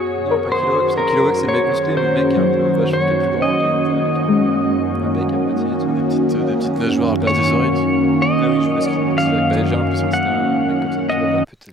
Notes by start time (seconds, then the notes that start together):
Already playing: F#2 D#3 F#4 G#4 C#5 D#6
0.04 C#4
0.31 A#4
0.52 C5
0.77 A#3
0.98 A#4
1.48 C#5
1.97 C5
2.36 F#3
2.93 C#5
3.42 D#5
4.28 G#3
7.27 C#5
8.22 D#5
8.91 C#5
9.18 F5
10.13 F#5
11.10 D#5